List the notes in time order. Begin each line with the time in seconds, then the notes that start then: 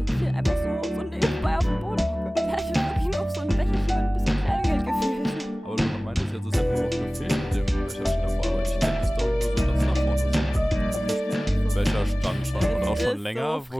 Already playing: G3 A#3 D#4 D5
0.07 C2, snare, closed hi-hat
0.45 D2 F#3 A3 D4 E4 D5, kick, closed hi-hat
0.51 F#4
0.83 E4, closed hi-hat
1.22 F#4, snare, closed hi-hat
1.44 kick
1.59 A1 F#3 A3 D4, kick, closed hi-hat
1.64 B4
1.98 D2 E5, closed hi-hat
2.35 E4 E5, closed hi-hat
2.59 closed hi-hat
2.74 G5, snare, closed hi-hat
2.96 kick
3.12 F#2 D5, closed hi-hat
3.35 closed hi-hat
3.48 G1 G3 A#3 D4 E4, kick, closed hi-hat
3.54 G4
3.74 snare
3.88 E4 F#5, closed hi-hat
4.26 snare, closed hi-hat
4.48 G5, kick
4.63 D2 G3 A#3 D4 E4, kick, closed hi-hat
4.87 A5
5.02 A4, closed hi-hat
5.25 snare
5.40 closed hi-hat
5.77 G1 E4, snare, closed hi-hat
6.16 G2, snare, closed hi-hat
6.53 E1 G3 B3 D4 E4 B4 D5, kick, closed hi-hat, shaker
6.58 F#5
6.76 shaker
6.91 E4, closed hi-hat
7.14 shaker
7.29 G4, snare, closed hi-hat, shaker
7.51 kick, shaker
7.66 D2 G3 B3 D4, kick, closed hi-hat
7.71 G4
7.89 shaker
8.05 E1 E5, closed hi-hat, shaker
8.28 shaker
8.43 E4 C#5, closed hi-hat
8.65 closed hi-hat, shaker
8.81 E5, snare, closed hi-hat, shaker
9.03 kick, shaker
9.19 G1 A#4, closed hi-hat
9.41 closed hi-hat, shaker
9.57 C2 G3 A#3 D#4 D5, kick, closed hi-hat, shaker
9.62 D#4
9.80 snare, shaker
9.95 D#4 D5, closed hi-hat
10.18 shaker
10.33 snare, closed hi-hat, shaker
10.54 D#5, kick, shaker
10.70 A#1 G3 A#3 D#4 D5, kick, closed hi-hat
10.76 D#4
10.92 D5, shaker
11.09 A4, closed hi-hat, shaker
11.31 snare, shaker
11.47 G1, closed hi-hat
11.70 shaker
11.85 D#4, snare, closed hi-hat, shaker
12.08 shaker
12.23 C2, snare, closed hi-hat
12.45 shaker
12.60 D2 F#3 A3 D4 E4 D5, kick, closed hi-hat, shaker
12.65 F#4
12.83 shaker
12.99 E4, closed hi-hat